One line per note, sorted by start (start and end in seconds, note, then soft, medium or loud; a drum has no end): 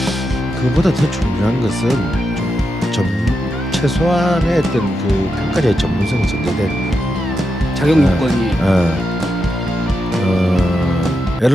0.00 0.29 C3 medium
0.00 0.30 G3 loud
0.00 0.30 C4 loud
0.00 0.31 E4 loud
0.00 1.20 E4 medium
0.00 0.30 G4 loud
0.00 1.20 G4 medium
0.00 0.29 C5 loud
0.00 1.20 C5 medium
0.00 1.20 E5 medium
0.00 0.73 G5 medium
0.07 0.29 C2 medium
0.07 snare loud
0.07 clap loud
0.07 crash medium
0.30 0.51 C2 medium
0.30 0.99 C4 medium
0.30 0.99 E4 medium
0.30 0.98 G4 medium
0.30 0.98 C5 medium
0.30 kick medium
0.30 crash medium
0.34 0.97 C3 medium
0.34 0.98 G3 medium
0.53 0.74 C2 loud
0.53 crash medium
0.75 0.97 C2 loud
0.75 0.96 C3 medium
0.75 0.98 G3 medium
0.75 0.97 C4 medium
0.75 kick medium
0.75 crash medium
0.98 1.23 C2 loud
0.98 1.20 C3 medium
0.98 1.21 G3 medium
0.98 1.21 C4 loud
0.98 1.21 E4 medium
0.98 1.22 G4 medium
0.98 snare loud
0.98 clap loud
0.98 crash medium
1.02 1.22 C5 loud
1.21 1.43 A#1 loud
1.21 1.88 A#2 loud
1.21 1.89 F3 loud
1.21 1.90 A#3 loud
1.21 1.90 D4 loud
1.21 3.26 F4 medium
1.21 1.90 F4 loud
1.21 3.26 D5 medium
1.21 3.26 F5 medium
1.21 kick loud
1.21 crash medium
1.25 3.27 A#4 medium
1.25 1.91 A#4 loud
1.34 snare soft
1.44 1.65 A#1 loud
1.44 crash medium
1.67 1.88 A#1 loud
1.67 1.92 D5 loud
1.67 crash medium
1.90 2.11 A#1 loud
1.90 2.57 A#2 medium
1.90 2.58 F3 medium
1.90 2.58 A#3 medium
1.90 2.58 D4 loud
1.90 2.58 F4 medium
1.90 2.15 F5 loud
1.90 snare loud
1.90 clap loud
1.90 crash medium
1.94 2.57 A#4 loud
2.13 2.34 A#1 medium
2.13 2.38 G5 loud
2.13 kick medium
2.13 crash medium
2.36 2.77 A#1 loud
2.36 2.57 A#2 medium
2.36 2.58 F3 medium
2.36 2.57 A#3 medium
2.36 2.83 C6 loud
2.36 crash medium
2.58 3.04 A#2 medium
2.58 3.04 F3 medium
2.58 3.04 A#3 medium
2.58 3.04 D4 medium
2.58 3.03 F4 medium
2.58 3.02 A#4 loud
2.58 kick loud
2.58 crash medium
2.81 3.02 A#2 loud
2.81 3.04 A#5 loud
2.81 snare loud
2.81 clap loud
2.81 crash medium
3.05 3.25 F2 loud
3.05 3.28 A#5 loud
3.05 crash medium
3.18 snare soft
3.25 3.48 C2 loud
3.25 3.94 C3 loud
3.25 3.94 G3 medium
3.25 3.95 C4 loud
3.25 5.07 E4 medium
3.25 3.95 E4 loud
3.25 5.07 G4 medium
3.25 3.94 G4 loud
3.25 5.07 C5 medium
3.25 5.07 E5 medium
3.25 3.51 A5 loud
3.25 kick loud
3.25 crash medium
3.30 3.93 C5 loud
3.50 3.71 C2 medium
3.50 4.22 G5 loud
3.50 crash medium
3.73 3.94 C2 medium
3.73 snare loud
3.73 clap loud
3.73 crash loud
3.94 4.16 C2 loud
3.94 4.63 G3 medium
3.94 4.64 C4 medium
3.94 4.63 E4 medium
3.94 4.63 G4 medium
3.94 4.62 C5 medium
3.94 kick medium
3.94 crash medium
3.98 4.62 C3 medium
4.18 4.39 C2 loud
4.18 crash loud
4.24 4.85 E5 medium
4.40 4.62 C2 loud
4.40 4.63 G3 medium
4.40 4.62 C4 loud
4.40 kick medium
4.40 crash medium
4.45 4.61 C3 medium
4.63 4.85 C2 loud
4.63 5.08 C3 medium
4.63 5.08 G3 medium
4.63 5.09 C4 medium
4.63 5.09 E4 medium
4.63 5.09 G4 medium
4.63 5.10 C5 medium
4.63 snare loud
4.63 clap loud
4.63 crash medium
4.86 5.11 G2 loud
4.86 crash medium
5.08 5.30 D1 loud
5.08 5.76 D2 loud
5.08 6.24 D2 medium
5.08 5.76 A2 medium
5.08 5.77 D3 loud
5.08 5.77 A3 loud
5.08 6.90 F4 medium
5.08 6.90 A4 medium
5.08 6.90 D5 medium
5.08 6.90 F5 medium
5.08 kick loud
5.08 crash medium
5.12 5.76 F4 loud
5.32 5.53 D1 loud
5.32 5.77 D3 medium
5.32 5.50 F5 medium
5.32 crash medium
5.52 5.75 D1 medium
5.52 6.46 A2 medium
5.52 5.56 F5 medium
5.52 clap loud
5.52 crash medium
5.56 5.78 G5 medium
5.56 snare loud
5.77 5.98 D1 medium
5.77 6.45 D2 medium
5.77 6.46 A2 medium
5.77 6.23 D3 medium
5.77 6.46 D3 medium
5.77 6.45 A3 medium
5.77 6.45 F4 medium
5.77 6.02 A5 loud
5.77 kick medium
5.77 crash medium
6.01 6.42 D1 loud
6.01 6.68 A3 medium
6.01 6.44 D6 loud
6.01 crash medium
6.23 6.45 A2 medium
6.23 6.45 D3 medium
6.23 6.92 D3 medium
6.23 kick medium
6.23 crash medium
6.27 6.43 D2 medium
6.46 6.90 D2 medium
6.46 6.67 D2 medium
6.46 6.92 A2 medium
6.46 6.91 A2 medium
6.46 6.91 D3 medium
6.46 6.92 A3 medium
6.46 6.68 C6 loud
6.46 snare loud
6.46 clap loud
6.46 crash medium
6.50 6.92 F4 medium
6.68 6.91 B1 loud
6.68 6.92 A3 medium
6.68 6.90 D6 loud
6.68 crash medium
6.83 snare soft
6.91 7.13 C2 loud
6.91 7.59 C3 loud
6.91 8.06 C3 medium
6.91 7.59 G3 loud
6.91 7.60 C4 loud
6.91 8.50 E4 medium
6.91 7.60 E4 loud
6.91 8.50 G4 medium
6.91 7.59 G4 loud
6.91 8.50 C5 medium
6.91 8.50 E5 medium
6.91 7.15 C6 loud
6.91 kick loud
6.91 crash medium
6.95 7.58 C5 medium
7.15 7.36 C2 loud
7.15 7.60 E4 medium
7.15 7.83 A5 loud
7.15 crash medium
7.38 7.58 C2 loud
7.38 8.28 C4 medium
7.38 snare loud
7.38 clap loud
7.38 crash medium
7.60 7.81 C2 medium
7.60 8.27 C3 medium
7.60 8.28 G3 medium
7.60 8.29 C4 medium
7.60 8.06 E4 medium
7.60 8.28 E4 medium
7.60 8.28 G4 medium
7.60 8.27 C5 medium
7.60 kick medium
7.60 crash medium
7.84 8.04 C2 loud
7.84 8.52 G4 medium
7.84 8.50 G5 loud
7.84 crash loud
8.04 8.27 C2 loud
8.04 8.26 C3 medium
8.04 8.28 G3 medium
8.04 8.27 C4 medium
8.04 8.52 E4 medium
8.04 kick medium
8.04 crash medium
8.29 8.50 C2 loud
8.29 8.50 C3 medium
8.29 8.51 G3 medium
8.29 8.52 C4 medium
8.29 8.51 C4 medium
8.29 8.51 E4 medium
8.29 8.52 G4 loud
8.29 8.52 C5 medium
8.29 snare loud
8.29 clap loud
8.29 crash medium
8.50 8.73 A#1 loud
8.50 9.18 A#2 medium
8.50 8.73 A#2 medium
8.50 9.19 F3 loud
8.50 9.19 A#3 loud
8.50 9.20 D4 loud
8.50 10.56 F4 medium
8.50 9.20 F4 loud
8.50 10.56 A#4 medium
8.50 10.56 D5 medium
8.50 10.55 F5 medium
8.50 8.98 G5 loud
8.50 kick loud
8.50 crash medium
8.54 9.20 A#4 loud
8.66 snare soft
8.74 8.95 A#1 medium
8.74 9.89 A#2 medium
8.74 crash loud
8.96 9.18 A#1 medium
8.96 9.42 D4 medium
8.96 9.40 F5 medium
8.96 crash medium
9.20 9.41 A#1 loud
9.20 9.87 A#2 medium
9.20 9.88 F3 loud
9.20 10.11 A#3 medium
9.20 9.88 A#3 loud
9.20 9.88 D4 medium
9.20 9.88 F4 medium
9.20 9.86 A#4 loud
9.20 snare loud
9.20 clap loud
9.20 crash medium
9.42 9.64 A#1 medium
9.42 9.88 D4 medium
9.42 9.86 F5 medium
9.42 kick medium
9.42 crash medium
9.64 10.07 A#1 loud
9.64 9.87 A#2 medium
9.64 9.88 F3 medium
9.64 9.87 A#3 medium
9.64 10.33 F4 medium
9.64 crash medium
9.87 10.34 A#3 medium
9.87 10.57 D4 medium
9.87 10.33 D4 medium
9.87 10.33 F4 medium
9.87 10.32 A#4 medium
9.87 10.10 D5 medium
9.87 kick medium
9.87 crash medium
9.91 10.35 A#2 medium
9.91 10.34 F3 medium
10.11 10.32 A#2 loud
10.11 10.58 A#3 medium
10.11 10.55 D5 medium
10.11 snare loud
10.11 clap loud
10.11 crash medium
10.34 10.55 F2 medium
10.34 10.57 F4 medium
10.34 crash medium
10.56 10.79 C2 loud
10.56 11.24 C3 medium
10.56 11.39 C3 medium
10.56 11.24 G3 loud
10.56 11.25 C4 loud
10.56 11.25 E4 loud
10.56 11.26 G4 loud
10.56 11.39 E5 medium
10.56 kick loud
10.56 crash medium
10.60 11.39 E4 medium
10.60 11.39 G4 medium
10.60 11.25 C5 loud
10.60 11.39 C5 medium
10.60 11.39 E5 medium
10.80 11.01 C2 loud
10.80 11.25 E4 medium
10.80 crash medium
11.04 11.25 C2 loud
11.04 11.39 C4 medium
11.04 snare loud
11.04 clap loud
11.04 crash medium
11.26 11.39 C2 medium
11.26 11.39 C3 medium
11.26 11.39 G3 medium
11.26 11.39 C4 medium
11.26 11.39 E4 medium
11.26 11.39 G4 medium
11.26 11.39 C5 medium
11.26 kick medium
11.26 crash medium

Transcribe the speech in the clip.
그보다 더 중요한 것은 좀 전, 최소한의 어떤 그 평가자의 전문성이 전제돼야 된다. 자격 요건이 어, 어, 예를